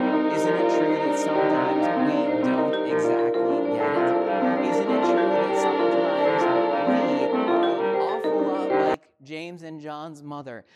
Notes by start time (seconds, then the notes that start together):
Already playing: C2 C4 D#4 A#4
0.02 D#4
0.12 D#4 A#4
0.28 G4
0.34 D#4
0.44 F3 A#4
0.58 F4 D5
0.66 D#4
0.74 A#4
0.89 D#4 C5
0.98 D#4
1.04 D4
1.20 D#5
1.29 D#4
1.35 D3 G4 D5
1.50 C3 D#4
1.61 D#4
1.65 G4 D#5
1.81 F3 F5
1.93 D#3 C4 D#4
2.12 D4 D5
2.24 D#4 C5
2.42 G3 C4
2.56 D#4 A#4
2.73 G4
2.87 F3 D#4 A#4
3.04 F4 D5
3.19 A#4
3.34 C2 D4 F4 A#4
3.50 D4
3.65 D4 D5
3.80 D3 A4 C5
3.96 C3 D4 F4
4.11 A4 D5
4.26 G3 D4 F5
4.41 F3 C4
4.57 D4 C5
4.72 A#4
4.87 A3 C4
4.93 D4
5.03 F4 A4
5.18 G4
5.24 D4
5.33 G3 A#4
5.49 G4 C5
5.56 D4
5.63 A4
5.79 F4 A#4
5.87 D4
5.94 D4
6.10 D5
6.19 D4
6.25 D3 A4 C5
6.41 C3 F4
6.51 D4
6.55 A4 D5
6.71 G3 F5
6.82 D4
6.87 F3 C4
7.02 D4 C5
7.14 D4 A#4
7.32 A3 C4
7.46 D4 F4 A4
7.63 G4
7.77 G3 D4 A#4
7.93 G4 C5
8.09 A4
8.24 C2 D#4 A#4
8.39 D4
8.55 D#4 D5
8.70 D3 G4 C5
8.85 C3 D#4